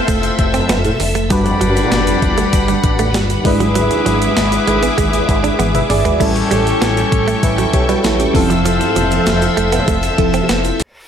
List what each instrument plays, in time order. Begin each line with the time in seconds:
Already playing: fm electric piano A3 E4 F4 C5, horn section C4 F4 A4 C5, string machine A4 E5 E6
0.08 analog synth bass F1, clean electric guitar A3, kick, closed hi-hat, shaker
0.23 closed hi-hat, shaker
0.39 analog synth bass F1, muted clean electric guitar stroke, kick, closed hi-hat
0.54 clean electric guitar C4, closed hi-hat, shaker
0.69 analog synth bass F1, clean electric guitar B3, snare, closed hi-hat, shaker
0.85 closed hi-hat, shaker
1.00 analog synth bass F1, muted clean electric guitar stroke, open hi-hat
1.15 clean electric guitar A3, closed hi-hat, shaker
1.30 analog synth bass G1, fm electric piano G3 D4 F#4 B4, clean electric guitar G3, string machine G3 F#5 B5, horn section D4 G4 B4 D5, kick, closed hi-hat, shaker
1.46 muted clean electric guitar stroke, closed hi-hat, shaker
1.61 analog synth bass G1, clean electric guitar F#3, closed hi-hat, shaker
1.76 closed hi-hat, shaker
1.92 analog synth bass G1, clean electric guitar B3, snare, closed hi-hat, shaker
2.07 closed hi-hat, shaker
2.22 analog synth bass G1, muted clean electric guitar stroke, kick, closed hi-hat
2.38 clean electric guitar A3, closed hi-hat, shaker
2.53 analog synth bass G1, kick, closed hi-hat, shaker
2.68 clean electric guitar G3, closed hi-hat, shaker
2.84 analog synth bass A1, muted clean electric guitar stroke, kick, closed hi-hat
2.99 clean electric guitar A3, closed hi-hat, shaker
3.14 analog synth bass G1, clean electric guitar G3, snare, closed hi-hat, shaker
3.30 closed hi-hat, shaker
3.44 analog synth bass G#1, fm electric piano G#3 D4 E4 B4, horn section B3 E4 G#4 B4, string machine G#4 E5 D6, muted clean electric guitar stroke, kick, open hi-hat
3.60 clean electric guitar F#3, closed hi-hat, shaker
3.75 clean electric guitar F#3, closed hi-hat, shaker
3.91 muted clean electric guitar stroke, closed hi-hat, shaker
4.06 analog synth bass G#1, clean electric guitar F#3, closed hi-hat, shaker
4.22 closed hi-hat, shaker
4.37 analog synth bass G#1, muted clean electric guitar stroke, snare, closed hi-hat, shaker
4.52 closed hi-hat, shaker
4.67 analog synth bass G#1, clean electric guitar G#3, closed hi-hat
4.83 clean electric guitar B3, closed hi-hat, shaker
4.98 analog synth bass G#1, clean electric guitar G#3, kick, closed hi-hat, shaker
5.13 closed hi-hat, shaker
5.29 analog synth bass G#1, muted clean electric guitar stroke, kick, closed hi-hat, shaker
5.44 clean electric guitar D4, closed hi-hat, shaker
5.59 analog synth bass G#1, clean electric guitar B3, closed hi-hat, high tom, shaker
5.75 fm electric piano B4 E5, closed hi-hat, mid tom, shaker
5.90 analog synth bass G#1, fm electric piano G#4 D5, muted clean electric guitar stroke, mid tom, open hi-hat
6.05 clean electric guitar G#3, fm electric piano F#4 B4, closed hi-hat, floor tom, shaker
6.19 analog synth bass A1, fm electric piano G3 C#4 E4 A4, clean electric guitar A3, horn section C#4 G4 A4 C#5, string machine A4 G5 C#6, kick, crash, shaker
6.36 muted clean electric guitar stroke, closed hi-hat, shaker
6.51 analog synth bass A1, clean electric guitar G3, closed hi-hat, shaker
6.67 closed hi-hat, shaker
6.82 analog synth bass A1, clean electric guitar B3, snare, closed hi-hat, shaker
6.97 closed hi-hat, shaker
7.12 analog synth bass A1, muted clean electric guitar stroke, kick, closed hi-hat
7.28 clean electric guitar A3, closed hi-hat, shaker
7.43 analog synth bass A1, fm electric piano B4 E5, kick, closed hi-hat, shaker
7.58 clean electric guitar F#3, closed hi-hat, shaker
7.73 analog synth bass B1, fm electric piano G4 C#5, muted clean electric guitar stroke, kick, closed hi-hat
7.89 clean electric guitar G3, fm electric piano F#4 B4, closed hi-hat, shaker
8.04 analog synth bass A1, clean electric guitar F#3, fm electric piano E4 A4, snare, closed hi-hat, shaker
8.20 fm electric piano C#4 G4, closed hi-hat, shaker
8.34 analog synth bass F1, fm electric piano F3 C4 E4 A4, horn section C4 F4 A4 C5, string machine E5 E6, muted clean electric guitar stroke, kick, open hi-hat
8.50 clean electric guitar F3, closed hi-hat, shaker
8.65 clean electric guitar F3, closed hi-hat, shaker
8.81 muted clean electric guitar stroke, closed hi-hat, shaker
8.96 analog synth bass F1, clean electric guitar F3, closed hi-hat, shaker
9.11 closed hi-hat, shaker
9.26 analog synth bass F1, muted clean electric guitar stroke, snare, closed hi-hat, shaker
9.42 closed hi-hat, shaker
9.57 analog synth bass F1, clean electric guitar A3, closed hi-hat
9.72 clean electric guitar B3, closed hi-hat, shaker
9.88 analog synth bass F1, clean electric guitar A3, kick, closed hi-hat, shaker
10.03 closed hi-hat, shaker
10.17 analog synth bass F1, fm electric piano F3 C4 E4 A4, muted clean electric guitar stroke, kick, closed hi-hat
10.34 clean electric guitar C4, closed hi-hat, shaker
10.49 analog synth bass F1, clean electric guitar B3, snare, closed hi-hat, shaker
10.64 closed hi-hat, shaker